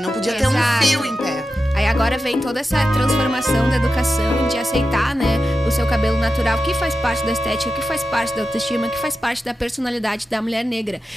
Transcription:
0.07 E4 F#4 A4 C#5 E5
0.43 G#2 C5
0.61 D#5
0.81 C4 D#4 G#4 C5 C#5
0.99 D#5
1.19 C4 D#4 G#4 C5 C#5
1.48 C5
1.56 C#2 C#5
1.94 C#4 E4 G#4 B4
2.33 C#4 E4 G#4 B4
2.71 G#1 D#4 C5
2.90 F#4 D#5
3.08 C4 D#4 G#4 C5 C#5
3.27 F#4 D#5
3.44 C2 D#4 C5
3.49 C4 D#4 G#4 C5
3.84 C#2 E4 C#5
3.88 E4
4.30 C#4 E4 G#4 B4
4.74 C#2 C#4 E4 G#4 B4
5.20 C#2 C#4 E4 G#4
5.25 B4 C#5

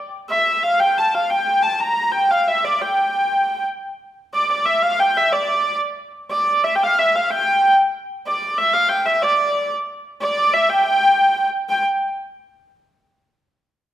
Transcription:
0.30 E5
0.63 F5
0.80 G5
0.98 A5
1.15 F5
1.30 G5
1.63 A5
1.80 A#5
2.12 G5
2.31 F5
2.48 E5
2.64 D5
2.81 G5
4.34 D5
4.50 D5
4.66 E5
4.82 F5
5.00 G5
5.17 E5
5.33 D5
6.31 D5
6.64 E5
6.76 G5
6.83 F5
6.99 E5
7.15 F5
7.31 G5
8.27 D5
8.58 E5
8.73 F5
8.89 G5
9.06 E5
9.23 D5
10.22 D5
10.54 E5
10.70 G5
11.69 G5

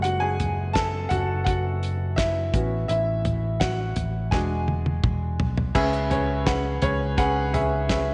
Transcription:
Already playing: F#1 G#3 A3 F#4
0.02 F#4 F#5, closed hi-hat
0.20 G#4 G#5
0.40 closed hi-hat, floor tom
0.73 A4 A5, kick, snare, closed hi-hat
1.09 F#1 F#4 F#5, closed hi-hat, floor tom
1.44 F#4 F#5, kick, closed hi-hat
1.83 closed hi-hat
2.16 E4 E5, kick, snare, closed hi-hat
2.53 A1 B3 C#4 F#4, kick, closed hi-hat
2.88 A1 E4 E5, closed hi-hat
3.25 closed hi-hat, floor tom
3.60 F#4 F#5, kick, snare, closed hi-hat
3.96 A1, closed hi-hat, floor tom
4.31 E1 G#3 D4 F#4 G#4 G#5, kick, snare
4.68 high tom
4.86 high tom
5.04 E1, kick, mid tom
5.40 B1, floor tom
5.58 floor tom
5.75 C#2 C#3 C#4 G#4 B4 E5, kick, crash
5.93 closed hi-hat
6.10 C#4 G#4 B4 C#5, closed hi-hat, floor tom
6.46 C#4 G#4 B4 F#5, kick, snare, closed hi-hat
6.82 C#2 C#4 G#4 B4 C#5, closed hi-hat, floor tom
7.17 C#4 G#4 B4 F#5, kick, closed hi-hat
7.53 C#4 G#4 B4 E5, closed hi-hat, floor tom
7.89 C#4 G#4 B4 E5, kick, snare, closed hi-hat

